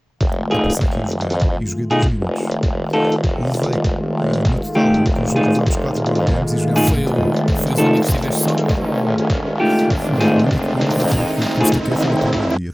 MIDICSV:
0, 0, Header, 1, 6, 480
1, 0, Start_track
1, 0, Tempo, 606061
1, 165, Time_signature, 4, 2, 24, 8
1, 9963, End_track
2, 0, Start_track
2, 0, Title_t, "Clean electric guitar"
2, 0, Program_c, 0, 27
2, 403, Note_on_c, 0, 68, 83
2, 407, Note_on_c, 0, 65, 70
2, 410, Note_on_c, 0, 63, 62
2, 413, Note_on_c, 0, 57, 65
2, 569, Note_off_c, 0, 57, 0
2, 569, Note_off_c, 0, 63, 0
2, 569, Note_off_c, 0, 65, 0
2, 569, Note_off_c, 0, 68, 0
2, 1510, Note_on_c, 0, 68, 97
2, 1514, Note_on_c, 0, 65, 74
2, 1516, Note_on_c, 0, 63, 76
2, 1520, Note_on_c, 0, 57, 73
2, 1629, Note_off_c, 0, 63, 0
2, 1629, Note_off_c, 0, 68, 0
2, 1630, Note_off_c, 0, 57, 0
2, 1630, Note_off_c, 0, 65, 0
2, 2324, Note_on_c, 0, 69, 93
2, 2327, Note_on_c, 0, 65, 72
2, 2329, Note_on_c, 0, 63, 70
2, 2333, Note_on_c, 0, 57, 67
2, 2489, Note_off_c, 0, 57, 0
2, 2489, Note_off_c, 0, 63, 0
2, 2489, Note_off_c, 0, 65, 0
2, 2489, Note_off_c, 0, 69, 0
2, 3764, Note_on_c, 0, 67, 101
2, 3766, Note_on_c, 0, 65, 84
2, 3770, Note_on_c, 0, 63, 76
2, 3773, Note_on_c, 0, 57, 88
2, 3993, Note_off_c, 0, 57, 0
2, 3993, Note_off_c, 0, 63, 0
2, 3993, Note_off_c, 0, 65, 0
2, 3993, Note_off_c, 0, 67, 0
2, 4243, Note_on_c, 0, 68, 82
2, 4246, Note_on_c, 0, 65, 64
2, 4249, Note_on_c, 0, 63, 66
2, 4254, Note_on_c, 0, 57, 64
2, 4409, Note_off_c, 0, 57, 0
2, 4409, Note_off_c, 0, 63, 0
2, 4409, Note_off_c, 0, 65, 0
2, 4409, Note_off_c, 0, 68, 0
2, 5352, Note_on_c, 0, 68, 98
2, 5355, Note_on_c, 0, 65, 79
2, 5358, Note_on_c, 0, 63, 73
2, 5361, Note_on_c, 0, 57, 76
2, 5470, Note_off_c, 0, 57, 0
2, 5470, Note_off_c, 0, 63, 0
2, 5470, Note_off_c, 0, 65, 0
2, 5470, Note_off_c, 0, 68, 0
2, 6162, Note_on_c, 0, 69, 96
2, 6166, Note_on_c, 0, 65, 73
2, 6169, Note_on_c, 0, 63, 75
2, 6172, Note_on_c, 0, 57, 77
2, 6328, Note_off_c, 0, 69, 0
2, 6329, Note_off_c, 0, 57, 0
2, 6329, Note_off_c, 0, 63, 0
2, 6329, Note_off_c, 0, 65, 0
2, 7601, Note_on_c, 0, 67, 106
2, 7605, Note_on_c, 0, 65, 78
2, 7609, Note_on_c, 0, 63, 72
2, 7613, Note_on_c, 0, 57, 83
2, 7832, Note_off_c, 0, 57, 0
2, 7832, Note_off_c, 0, 65, 0
2, 7832, Note_off_c, 0, 67, 0
2, 7833, Note_off_c, 0, 63, 0
2, 8080, Note_on_c, 0, 68, 83
2, 8085, Note_on_c, 0, 65, 62
2, 8089, Note_on_c, 0, 63, 65
2, 8092, Note_on_c, 0, 57, 68
2, 8248, Note_off_c, 0, 57, 0
2, 8248, Note_off_c, 0, 63, 0
2, 8248, Note_off_c, 0, 65, 0
2, 8249, Note_off_c, 0, 68, 0
2, 9190, Note_on_c, 0, 68, 95
2, 9193, Note_on_c, 0, 65, 80
2, 9196, Note_on_c, 0, 63, 72
2, 9200, Note_on_c, 0, 57, 72
2, 9309, Note_off_c, 0, 57, 0
2, 9309, Note_off_c, 0, 63, 0
2, 9309, Note_off_c, 0, 65, 0
2, 9309, Note_off_c, 0, 68, 0
2, 9963, End_track
3, 0, Start_track
3, 0, Title_t, "Analog synth pad"
3, 0, Program_c, 1, 89
3, 163, Note_on_c, 1, 51, 80
3, 163, Note_on_c, 1, 56, 70
3, 163, Note_on_c, 1, 57, 69
3, 163, Note_on_c, 1, 65, 88
3, 7842, Note_off_c, 1, 65, 0
3, 7842, Note_on_c, 1, 60, 85
3, 9963, Note_off_c, 1, 51, 0
3, 9963, Note_off_c, 1, 56, 0
3, 9963, Note_off_c, 1, 57, 0
3, 9963, Note_off_c, 1, 60, 0
3, 9963, End_track
4, 0, Start_track
4, 0, Title_t, "Wobble bass"
4, 0, Program_c, 2, 39
4, 164, Note_on_c, 2, 29, 93
4, 529, Note_off_c, 2, 29, 0
4, 553, Note_on_c, 2, 29, 97
4, 630, Note_off_c, 2, 29, 0
4, 643, Note_on_c, 2, 29, 92
4, 1009, Note_off_c, 2, 29, 0
4, 1032, Note_on_c, 2, 41, 92
4, 1249, Note_off_c, 2, 41, 0
4, 1753, Note_on_c, 2, 29, 89
4, 2070, Note_off_c, 2, 29, 0
4, 2084, Note_on_c, 2, 29, 94
4, 2449, Note_off_c, 2, 29, 0
4, 2472, Note_on_c, 2, 29, 97
4, 2550, Note_off_c, 2, 29, 0
4, 2563, Note_on_c, 2, 29, 94
4, 2790, Note_off_c, 2, 29, 0
4, 2804, Note_on_c, 2, 29, 93
4, 3170, Note_off_c, 2, 29, 0
4, 3194, Note_on_c, 2, 29, 91
4, 3650, Note_off_c, 2, 29, 0
4, 4005, Note_on_c, 2, 29, 97
4, 4370, Note_off_c, 2, 29, 0
4, 4394, Note_on_c, 2, 29, 95
4, 4471, Note_off_c, 2, 29, 0
4, 4485, Note_on_c, 2, 29, 95
4, 4850, Note_off_c, 2, 29, 0
4, 4874, Note_on_c, 2, 41, 93
4, 5090, Note_off_c, 2, 41, 0
4, 5593, Note_on_c, 2, 29, 92
4, 5910, Note_off_c, 2, 29, 0
4, 5924, Note_on_c, 2, 29, 95
4, 6289, Note_off_c, 2, 29, 0
4, 6312, Note_on_c, 2, 29, 95
4, 6390, Note_off_c, 2, 29, 0
4, 6404, Note_on_c, 2, 29, 93
4, 6630, Note_off_c, 2, 29, 0
4, 6645, Note_on_c, 2, 29, 93
4, 7010, Note_off_c, 2, 29, 0
4, 7032, Note_on_c, 2, 33, 93
4, 7249, Note_off_c, 2, 33, 0
4, 7271, Note_on_c, 2, 27, 98
4, 7589, Note_off_c, 2, 27, 0
4, 7843, Note_on_c, 2, 29, 95
4, 8209, Note_off_c, 2, 29, 0
4, 8230, Note_on_c, 2, 29, 99
4, 8309, Note_off_c, 2, 29, 0
4, 8322, Note_on_c, 2, 29, 94
4, 8688, Note_off_c, 2, 29, 0
4, 8710, Note_on_c, 2, 41, 95
4, 8928, Note_off_c, 2, 41, 0
4, 9430, Note_on_c, 2, 29, 96
4, 9749, Note_off_c, 2, 29, 0
4, 9763, Note_on_c, 2, 29, 96
4, 9963, Note_off_c, 2, 29, 0
4, 9963, End_track
5, 0, Start_track
5, 0, Title_t, "Riser"
5, 0, Program_c, 3, 103
5, 164, Note_on_c, 3, 60, 73
5, 9963, Note_off_c, 3, 60, 0
5, 9963, End_track
6, 0, Start_track
6, 0, Title_t, "Drums"
6, 163, Note_on_c, 9, 38, 46
6, 163, Note_on_c, 9, 42, 64
6, 164, Note_on_c, 9, 36, 91
6, 243, Note_off_c, 9, 36, 0
6, 243, Note_off_c, 9, 38, 0
6, 243, Note_off_c, 9, 42, 0
6, 404, Note_on_c, 9, 42, 37
6, 483, Note_off_c, 9, 42, 0
6, 553, Note_on_c, 9, 42, 52
6, 632, Note_off_c, 9, 42, 0
6, 643, Note_on_c, 9, 36, 90
6, 644, Note_on_c, 9, 38, 45
6, 644, Note_on_c, 9, 42, 62
6, 723, Note_off_c, 9, 36, 0
6, 723, Note_off_c, 9, 38, 0
6, 723, Note_off_c, 9, 42, 0
6, 883, Note_on_c, 9, 42, 47
6, 957, Note_off_c, 9, 42, 0
6, 957, Note_on_c, 9, 42, 61
6, 1032, Note_off_c, 9, 42, 0
6, 1032, Note_on_c, 9, 42, 54
6, 1046, Note_off_c, 9, 42, 0
6, 1046, Note_on_c, 9, 42, 50
6, 1107, Note_off_c, 9, 42, 0
6, 1107, Note_on_c, 9, 42, 40
6, 1122, Note_off_c, 9, 42, 0
6, 1122, Note_on_c, 9, 38, 46
6, 1122, Note_on_c, 9, 42, 63
6, 1123, Note_on_c, 9, 36, 91
6, 1201, Note_off_c, 9, 38, 0
6, 1201, Note_off_c, 9, 42, 0
6, 1202, Note_off_c, 9, 36, 0
6, 1511, Note_on_c, 9, 42, 52
6, 1590, Note_off_c, 9, 42, 0
6, 1603, Note_on_c, 9, 36, 94
6, 1603, Note_on_c, 9, 38, 48
6, 1603, Note_on_c, 9, 42, 64
6, 1682, Note_off_c, 9, 38, 0
6, 1682, Note_off_c, 9, 42, 0
6, 1683, Note_off_c, 9, 36, 0
6, 1991, Note_on_c, 9, 42, 50
6, 2070, Note_off_c, 9, 42, 0
6, 2082, Note_on_c, 9, 38, 49
6, 2082, Note_on_c, 9, 42, 65
6, 2084, Note_on_c, 9, 36, 89
6, 2161, Note_off_c, 9, 38, 0
6, 2161, Note_off_c, 9, 42, 0
6, 2163, Note_off_c, 9, 36, 0
6, 2323, Note_on_c, 9, 42, 38
6, 2402, Note_off_c, 9, 42, 0
6, 2471, Note_on_c, 9, 42, 53
6, 2550, Note_off_c, 9, 42, 0
6, 2563, Note_on_c, 9, 38, 50
6, 2563, Note_on_c, 9, 42, 65
6, 2564, Note_on_c, 9, 36, 92
6, 2642, Note_off_c, 9, 38, 0
6, 2642, Note_off_c, 9, 42, 0
6, 2643, Note_off_c, 9, 36, 0
6, 2803, Note_on_c, 9, 42, 50
6, 2877, Note_off_c, 9, 42, 0
6, 2877, Note_on_c, 9, 42, 64
6, 2951, Note_off_c, 9, 42, 0
6, 2951, Note_on_c, 9, 42, 53
6, 3030, Note_off_c, 9, 42, 0
6, 3044, Note_on_c, 9, 36, 95
6, 3044, Note_on_c, 9, 38, 54
6, 3044, Note_on_c, 9, 42, 66
6, 3123, Note_off_c, 9, 38, 0
6, 3123, Note_off_c, 9, 42, 0
6, 3124, Note_off_c, 9, 36, 0
6, 3432, Note_on_c, 9, 42, 52
6, 3511, Note_off_c, 9, 42, 0
6, 3523, Note_on_c, 9, 38, 56
6, 3523, Note_on_c, 9, 42, 69
6, 3525, Note_on_c, 9, 36, 91
6, 3602, Note_off_c, 9, 38, 0
6, 3602, Note_off_c, 9, 42, 0
6, 3604, Note_off_c, 9, 36, 0
6, 3913, Note_on_c, 9, 42, 51
6, 3992, Note_off_c, 9, 42, 0
6, 4005, Note_on_c, 9, 36, 94
6, 4005, Note_on_c, 9, 38, 56
6, 4005, Note_on_c, 9, 42, 64
6, 4084, Note_off_c, 9, 36, 0
6, 4084, Note_off_c, 9, 38, 0
6, 4084, Note_off_c, 9, 42, 0
6, 4245, Note_on_c, 9, 42, 36
6, 4324, Note_off_c, 9, 42, 0
6, 4393, Note_on_c, 9, 42, 52
6, 4473, Note_off_c, 9, 42, 0
6, 4484, Note_on_c, 9, 38, 58
6, 4484, Note_on_c, 9, 42, 64
6, 4485, Note_on_c, 9, 36, 96
6, 4564, Note_off_c, 9, 36, 0
6, 4564, Note_off_c, 9, 38, 0
6, 4564, Note_off_c, 9, 42, 0
6, 4724, Note_on_c, 9, 42, 49
6, 4799, Note_off_c, 9, 42, 0
6, 4799, Note_on_c, 9, 42, 64
6, 4873, Note_off_c, 9, 42, 0
6, 4873, Note_on_c, 9, 42, 52
6, 4952, Note_off_c, 9, 42, 0
6, 4964, Note_on_c, 9, 38, 60
6, 4964, Note_on_c, 9, 42, 64
6, 4965, Note_on_c, 9, 36, 93
6, 5043, Note_off_c, 9, 38, 0
6, 5043, Note_off_c, 9, 42, 0
6, 5044, Note_off_c, 9, 36, 0
6, 5352, Note_on_c, 9, 42, 53
6, 5431, Note_off_c, 9, 42, 0
6, 5443, Note_on_c, 9, 38, 64
6, 5443, Note_on_c, 9, 42, 69
6, 5445, Note_on_c, 9, 36, 94
6, 5523, Note_off_c, 9, 38, 0
6, 5523, Note_off_c, 9, 42, 0
6, 5524, Note_off_c, 9, 36, 0
6, 5832, Note_on_c, 9, 42, 51
6, 5911, Note_off_c, 9, 42, 0
6, 5923, Note_on_c, 9, 38, 66
6, 5923, Note_on_c, 9, 42, 63
6, 5924, Note_on_c, 9, 36, 92
6, 6002, Note_off_c, 9, 38, 0
6, 6002, Note_off_c, 9, 42, 0
6, 6004, Note_off_c, 9, 36, 0
6, 6072, Note_on_c, 9, 42, 35
6, 6151, Note_off_c, 9, 42, 0
6, 6163, Note_on_c, 9, 42, 35
6, 6243, Note_off_c, 9, 42, 0
6, 6312, Note_on_c, 9, 42, 47
6, 6358, Note_off_c, 9, 42, 0
6, 6358, Note_on_c, 9, 42, 38
6, 6403, Note_off_c, 9, 42, 0
6, 6403, Note_on_c, 9, 38, 64
6, 6403, Note_on_c, 9, 42, 31
6, 6404, Note_on_c, 9, 36, 96
6, 6441, Note_off_c, 9, 42, 0
6, 6441, Note_on_c, 9, 42, 36
6, 6477, Note_off_c, 9, 42, 0
6, 6477, Note_on_c, 9, 42, 43
6, 6483, Note_off_c, 9, 38, 0
6, 6484, Note_off_c, 9, 36, 0
6, 6514, Note_off_c, 9, 42, 0
6, 6514, Note_on_c, 9, 42, 51
6, 6593, Note_off_c, 9, 42, 0
6, 6644, Note_on_c, 9, 42, 46
6, 6718, Note_off_c, 9, 42, 0
6, 6718, Note_on_c, 9, 42, 63
6, 6793, Note_off_c, 9, 42, 0
6, 6793, Note_on_c, 9, 42, 51
6, 6872, Note_off_c, 9, 42, 0
6, 6884, Note_on_c, 9, 36, 96
6, 6884, Note_on_c, 9, 38, 67
6, 6884, Note_on_c, 9, 42, 61
6, 6963, Note_off_c, 9, 36, 0
6, 6963, Note_off_c, 9, 38, 0
6, 6963, Note_off_c, 9, 42, 0
6, 7271, Note_on_c, 9, 42, 52
6, 7350, Note_off_c, 9, 42, 0
6, 7363, Note_on_c, 9, 36, 94
6, 7363, Note_on_c, 9, 38, 70
6, 7363, Note_on_c, 9, 42, 67
6, 7442, Note_off_c, 9, 36, 0
6, 7442, Note_off_c, 9, 38, 0
6, 7442, Note_off_c, 9, 42, 0
6, 7751, Note_on_c, 9, 42, 50
6, 7830, Note_off_c, 9, 42, 0
6, 7842, Note_on_c, 9, 38, 72
6, 7842, Note_on_c, 9, 42, 62
6, 7843, Note_on_c, 9, 36, 93
6, 7922, Note_off_c, 9, 36, 0
6, 7922, Note_off_c, 9, 38, 0
6, 7922, Note_off_c, 9, 42, 0
6, 8083, Note_on_c, 9, 38, 75
6, 8083, Note_on_c, 9, 46, 65
6, 8162, Note_off_c, 9, 38, 0
6, 8162, Note_off_c, 9, 46, 0
6, 8232, Note_on_c, 9, 42, 49
6, 8311, Note_off_c, 9, 42, 0
6, 8323, Note_on_c, 9, 36, 95
6, 8323, Note_on_c, 9, 38, 74
6, 8323, Note_on_c, 9, 42, 58
6, 8402, Note_off_c, 9, 36, 0
6, 8402, Note_off_c, 9, 38, 0
6, 8402, Note_off_c, 9, 42, 0
6, 8562, Note_on_c, 9, 38, 73
6, 8562, Note_on_c, 9, 42, 45
6, 8637, Note_off_c, 9, 42, 0
6, 8637, Note_on_c, 9, 42, 61
6, 8642, Note_off_c, 9, 38, 0
6, 8712, Note_off_c, 9, 42, 0
6, 8712, Note_on_c, 9, 42, 47
6, 8723, Note_off_c, 9, 42, 0
6, 8723, Note_on_c, 9, 42, 39
6, 8773, Note_off_c, 9, 42, 0
6, 8773, Note_on_c, 9, 42, 31
6, 8803, Note_off_c, 9, 42, 0
6, 8803, Note_on_c, 9, 36, 95
6, 8803, Note_on_c, 9, 38, 75
6, 8803, Note_on_c, 9, 42, 61
6, 8882, Note_off_c, 9, 36, 0
6, 8883, Note_off_c, 9, 38, 0
6, 8883, Note_off_c, 9, 42, 0
6, 9042, Note_on_c, 9, 38, 80
6, 9042, Note_on_c, 9, 46, 64
6, 9080, Note_off_c, 9, 38, 0
6, 9080, Note_on_c, 9, 38, 64
6, 9117, Note_off_c, 9, 38, 0
6, 9117, Note_on_c, 9, 38, 53
6, 9122, Note_off_c, 9, 46, 0
6, 9154, Note_off_c, 9, 38, 0
6, 9154, Note_on_c, 9, 38, 43
6, 9192, Note_on_c, 9, 42, 51
6, 9233, Note_off_c, 9, 38, 0
6, 9271, Note_off_c, 9, 42, 0
6, 9283, Note_on_c, 9, 38, 82
6, 9283, Note_on_c, 9, 42, 62
6, 9284, Note_on_c, 9, 36, 93
6, 9362, Note_off_c, 9, 38, 0
6, 9362, Note_off_c, 9, 42, 0
6, 9363, Note_off_c, 9, 36, 0
6, 9524, Note_on_c, 9, 38, 78
6, 9603, Note_off_c, 9, 38, 0
6, 9673, Note_on_c, 9, 42, 48
6, 9752, Note_off_c, 9, 42, 0
6, 9764, Note_on_c, 9, 36, 91
6, 9764, Note_on_c, 9, 38, 83
6, 9764, Note_on_c, 9, 42, 62
6, 9843, Note_off_c, 9, 36, 0
6, 9843, Note_off_c, 9, 38, 0
6, 9843, Note_off_c, 9, 42, 0
6, 9963, End_track
0, 0, End_of_file